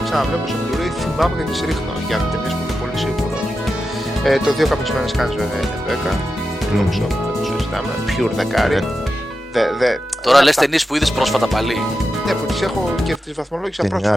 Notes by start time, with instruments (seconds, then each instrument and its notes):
Already playing: reed electric piano A3 G#4 B4 C#5 E5, glass harmonica B3 E4 G#4 C#5, string section C#4 B4 E5
0.00 fingered electric bass A2, clean electric guitar G#4, open hi-hat, high conga
0.13 fingered electric bass A2, snare, low conga
0.24 fingered electric bass A1, clean electric guitar F#4, kick, closed hi-hat, high conga
0.49 fingered electric bass A2, clean electric guitar E4, open hi-hat, muted conga, high conga
0.73 fingered electric bass E1, clean electric guitar G#4, kick, snare, clap, closed hi-hat, muted conga, high conga
0.97 fingered electric bass D#1, reed electric piano A3 G#4 B4 C#5 D#5, clean electric guitar A4, open hi-hat, muted conga, low conga
1.21 fingered electric bass E1, reed electric piano E3 D#4 F#4 G#4, glass harmonica G#3 D#4 F#4 D#5, string section D#4 B4 F#5, clean electric guitar B4, kick, closed hi-hat, muted conga, low conga
1.47 fingered electric bass E2, clean electric guitar C#5, open hi-hat, muted conga, high conga
1.61 fingered electric bass E2
1.71 fingered electric bass E1, kick, snare, clap, closed hi-hat, muted conga, high conga
1.96 fingered electric bass E2, open hi-hat, high conga
2.10 fingered electric bass E2, clean electric guitar E5, low conga
2.20 fingered electric bass E1, clean electric guitar D#5, kick, closed hi-hat, high conga
2.45 fingered electric bass E2, open hi-hat, high conga
2.69 fingered electric bass G1, kick, snare, clap, closed hi-hat, high conga
2.93 fingered electric bass G#1, reed electric piano E3 D#4 F#4 G#4, clean electric guitar G#4, open hi-hat, muted conga, low conga
3.18 fingered electric bass A1, reed electric piano A3 G#4 B4 C#5 D#5, glass harmonica B3 G#4 C#5 D#5, string section E4 D#5 G#5, kick, closed hi-hat, muted conga, shaker
3.32 horn section C#4 C#5, shaker
3.42 fingered electric bass A2, open hi-hat, muted conga, high conga, shaker
3.56 fingered electric bass A2, horn section B3 B4, shaker
3.67 fingered electric bass A1, horn section A3 A4, kick, snare, clap, closed hi-hat, muted conga, high conga, shaker
3.81 shaker
3.92 fingered electric bass A2, open hi-hat, high conga
4.05 fingered electric bass A2, snare, low conga, shaker
4.16 fingered electric bass A1, clean electric guitar C#5, kick, closed hi-hat, muted conga, high conga, shaker
4.30 shaker
4.41 fingered electric bass A2, horn section C#4 C#5, open hi-hat, muted conga, high conga
4.54 shaker
4.65 fingered electric bass E1, kick, snare, clap, closed hi-hat, muted conga, high conga, shaker
4.79 horn section B3 B4, shaker
4.89 fingered electric bass D#1, reed electric piano A3 G#4 B4 C#5 E5, clean electric guitar C#5, open hi-hat, low conga, shaker
5.03 shaker
5.14 fingered electric bass E1, reed electric piano E3 D#4 F#4 G#4, horn section G#3 G#4, string section D#4 B4 F#5, glass harmonica D#4 F#4 D#5, kick, closed hi-hat, muted conga, shaker
5.27 shaker
5.38 fingered electric bass E2, open hi-hat, muted conga, high conga, shaker
5.52 fingered electric bass E2, horn section C#4 C#5, shaker
5.63 fingered electric bass E1, horn section B3 B4, clean electric guitar F#5, kick, snare, clap, closed hi-hat, high conga, shaker
5.77 shaker
5.88 fingered electric bass E2, horn section G#3 G#4, clean electric guitar E5, open hi-hat, high conga
6.01 fingered electric bass E2, low conga, shaker
6.12 fingered electric bass E1, clean electric guitar B4, kick, closed hi-hat, muted conga, high conga, shaker
6.26 shaker
6.37 fingered electric bass E2, clean electric guitar B4, open hi-hat, muted conga, high conga
6.51 shaker
6.61 fingered electric bass G1, horn section G#3 G#4, kick, snare, clap, closed hi-hat, high conga, shaker
6.76 shaker
6.86 fingered electric bass G#1, reed electric piano E3 D#4 F#4 G#4, open hi-hat, muted conga, low conga, shaker
7.00 shaker
7.10 fingered electric bass A1, reed electric piano A3 G#4 B4 C#5 E5, glass harmonica B3 E4 C#5, string section C#4 B4 E5, clean electric guitar G#4, kick, closed hi-hat, muted conga, shaker
7.23 shaker
7.35 fingered electric bass A2, open hi-hat, muted conga, high conga, shaker
7.49 fingered electric bass A2, shaker
7.60 fingered electric bass A1, kick, snare, clap, closed hi-hat, high conga, shaker
7.73 shaker
7.84 fingered electric bass A2, clean electric guitar B4, open hi-hat, muted conga, high conga
7.97 fingered electric bass A2, low conga, shaker
8.08 fingered electric bass A1, clean electric guitar C#5, kick, closed hi-hat, high conga, shaker
8.22 shaker
8.33 fingered electric bass A2, open hi-hat, muted conga, high conga
8.46 shaker
8.57 fingered electric bass E1, clean electric guitar B4, kick, snare, clap, closed hi-hat, high conga, shaker
8.71 shaker
8.81 fingered electric bass D#1, reed electric piano A3 G#4 B4 C#5 D#5, clean electric guitar E5, open hi-hat, muted conga, low conga, shaker
8.95 shaker
9.06 clean electric guitar C#5, kick, crash
9.30 clean electric guitar B4
9.55 clean electric guitar G#4
9.80 clean electric guitar B4
11.02 fingered electric bass A1, reed electric piano A3 G#4 B4 C#5 D5, glass harmonica B3 D#4 G#4 C#5, string section B4 B5, muted clean electric guitar stroke, kick, crash, muted conga, low conga, shaker
11.09 reed electric piano D#5
11.15 clean electric guitar C#4 G#4 B4 D#5, closed hi-hat, shaker
11.26 fingered electric bass A2, clean electric guitar C#4 G#4 B4 D#5, open hi-hat, muted conga, high conga, shaker
11.39 muted clean electric guitar stroke, closed hi-hat, shaker
11.51 fingered electric bass A1, kick, snare, clap, muted conga, high conga, shaker
11.63 muted clean electric guitar stroke, closed hi-hat, shaker
11.76 fingered electric bass A2, clean electric guitar C#4 G#4 B4 D#5, open hi-hat, muted conga, high conga
11.89 muted clean electric guitar stroke, snare, closed hi-hat, low conga, shaker
12.00 fingered electric bass A1, muted clean electric guitar stroke, kick, closed hi-hat, muted conga, high conga, shaker
12.13 clean electric guitar C#4 G#4 B4 D#5, closed hi-hat, shaker
12.24 fingered electric bass A2, reed electric piano A3 G#4 B4 C#5 D#5, clean electric guitar C#4 G#4 B4 E5, open hi-hat, muted conga, high conga
12.38 muted clean electric guitar stroke, closed hi-hat, shaker
12.48 fingered electric bass A1, clean electric guitar C#4 G#4 B4 D#5, kick, snare, clap, high conga, shaker
12.62 muted clean electric guitar stroke, closed hi-hat, shaker
12.74 fingered electric bass D#1, muted clean electric guitar stroke, open hi-hat, muted conga, low conga, shaker
12.87 clean electric guitar C#4 G#4 B4 D#5, closed hi-hat, shaker
12.97 fingered electric bass E1, reed electric piano E3 D#4 F#4 G#4, glass harmonica G#3 D#4 F#4 D#5, string section G#4 G#5, muted clean electric guitar stroke, kick, closed hi-hat, low conga, shaker
13.11 clean electric guitar F#4 G#4 D#5, closed hi-hat, shaker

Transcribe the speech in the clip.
ξαναβλέπω στο Blu-ray. Θυμάμαι και τις ρίχνω για ταινίες που είμαι πολύ σίγουρος. Ε, το δύο καπνισμένες κάνεις βέβαια είναι 10. Το Lock Shop δεν το συζητάμε. Pure δεκάρι. Ε. Δε, δε, Τώρα είναι λες αυτά- ταινίες που είδες πρόσφατα πάλι. Ναι, που τις έχω και τις βαθμολόγησα Ταινιάρα.